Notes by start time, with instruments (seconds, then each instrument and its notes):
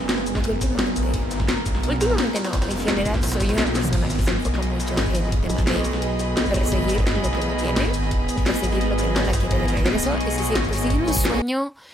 Already playing: detuned saw bass F#1, ambient pad B3 G#4 A#4
0.00 snare
0.09 snare, closed hi-hat
0.18 snare
0.26 closed hi-hat, shaker
0.35 kick, snare
0.44 closed hi-hat
0.61 kick, snare, closed hi-hat, shaker
0.79 snare, closed hi-hat
0.96 detuned saw bass A#1, closed hi-hat, open hi-hat, shaker
1.14 detuned saw bass G#1, kick, closed hi-hat
1.31 snare, closed hi-hat, shaker
1.40 kick, snare
1.49 snare, closed hi-hat
1.57 snare
1.66 detuned saw bass B1, kick, closed hi-hat, shaker
1.75 snare
1.83 closed hi-hat
2.01 snare, closed hi-hat, shaker
2.10 snare
2.18 snare, closed hi-hat
2.36 snare, closed hi-hat, open hi-hat, shaker
2.45 snare, closed hi-hat
2.53 detuned saw bass F#1, kick, snare, closed hi-hat
2.62 snare, closed hi-hat
2.71 snare, closed hi-hat, shaker
2.79 snare, shaker
2.88 snare, closed hi-hat
2.97 snare
3.06 wobble bass F#1, kick, closed hi-hat, shaker
3.14 kick, snare
3.23 detuned saw bass B1, snare, closed hi-hat
3.32 snare, closed hi-hat
3.40 kick, snare, closed hi-hat, shaker
3.49 snare, closed hi-hat
3.58 snare, closed hi-hat, shaker
3.67 snare, shaker
3.75 snare, closed hi-hat, open hi-hat, shaker
3.84 snare, mid tom
3.93 detuned saw bass G#1, ambient pad B3 G#4 D#5, string section G#4, kick, closed hi-hat, crash
4.10 snare, closed hi-hat, shaker
4.19 kick, snare, shaker
4.28 snare, closed hi-hat
4.33 string section D#5, snare
4.45 detuned saw bass B1, closed hi-hat, shaker
4.54 string section B5, snare
4.62 closed hi-hat
4.80 snare, closed hi-hat, shaker
4.89 snare
4.97 detuned saw bass G#1, snare, closed hi-hat, shaker
5.06 kick, shaker
5.15 open hi-hat, shaker
5.24 snare
5.32 kick, closed hi-hat
5.50 wobble bass B1, snare, closed hi-hat, shaker
5.58 kick, snare, shaker
5.67 snare, closed hi-hat
5.76 snare
5.85 closed hi-hat, shaker
5.93 snare
6.02 closed hi-hat
6.19 snare, closed hi-hat, shaker
6.37 wobble bass B1, snare, closed hi-hat, shaker
6.46 kick, shaker
6.54 kick, snare, closed hi-hat, open hi-hat, shaker
6.63 snare
6.72 detuned saw bass G#1, kick, closed hi-hat
6.89 snare, closed hi-hat, shaker
6.98 kick, snare, shaker
7.07 snare, closed hi-hat
7.15 snare
7.24 detuned saw bass B1, closed hi-hat, shaker
7.33 snare
7.42 closed hi-hat
7.59 snare, closed hi-hat, shaker
7.68 snare
7.76 detuned saw bass G#1, snare, closed hi-hat, shaker
7.85 kick, shaker
7.94 open hi-hat, shaker
8.03 snare
8.11 kick, closed hi-hat
8.29 snare, closed hi-hat, shaker
8.37 kick, snare, shaker
8.46 snare, closed hi-hat
8.55 snare
8.64 detuned saw bass G#1, closed hi-hat, shaker
8.72 snare
8.81 closed hi-hat
8.98 snare, closed hi-hat, shaker
9.16 snare, closed hi-hat, shaker
9.25 detuned saw bass G1, kick, shaker
9.33 kick, snare, closed hi-hat, open hi-hat, shaker
9.51 detuned saw bass G#1, ambient pad C#5, kick, closed hi-hat
9.68 snare, closed hi-hat, shaker
9.77 kick, snare, shaker
9.86 snare, closed hi-hat
9.94 snare
10.03 detuned saw bass B1, closed hi-hat, shaker
10.12 string section C#6, snare
10.21 closed hi-hat
10.38 snare, closed hi-hat, shaker
10.47 snare
10.55 detuned saw bass G#1, snare, closed hi-hat, shaker
10.64 kick, shaker
10.73 open hi-hat, shaker
10.82 snare
10.90 kick, closed hi-hat
11.08 wobble bass B1, snare, closed hi-hat, shaker
11.16 kick, snare, shaker
11.25 snare, closed hi-hat
11.34 snare